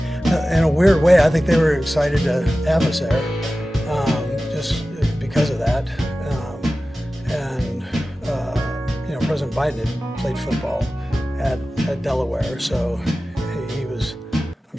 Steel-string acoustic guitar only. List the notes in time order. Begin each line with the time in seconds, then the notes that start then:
Already playing: B2 F#3 A#3 D#4
0.22 D#4
0.56 A#3
0.86 C#3
1.19 G#3
1.51 C#4
1.83 G#3
2.15 F3
2.47 G#3
2.79 C#4
3.11 A2
3.43 A2
3.76 B3
4.07 C#4
4.39 B3
4.72 E3
5.04 B3
5.36 C#4
5.68 B3
5.99 F#2
6.31 A#3
6.63 F#3
6.95 C#4
7.28 A#3
7.59 F#3
7.91 A#3
8.23 C#4
8.56 B2
8.88 A#3
9.20 F#3
9.53 C#4
9.70 D#4
9.84 A#3
10.17 F#3
10.48 A#3
10.80 D#4
11.12 C#3
11.44 G#3
11.76 F3
12.07 C#4
12.40 G#3
12.72 F3
13.04 G#3
13.36 A2
13.68 A2
14.00 B3
14.33 E3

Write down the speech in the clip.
uh, in a weird way, I think they were excited to have us there, um, just because of that. Um, and uh, you know, President Biden had played football at at Delaware, so he, he was. I'm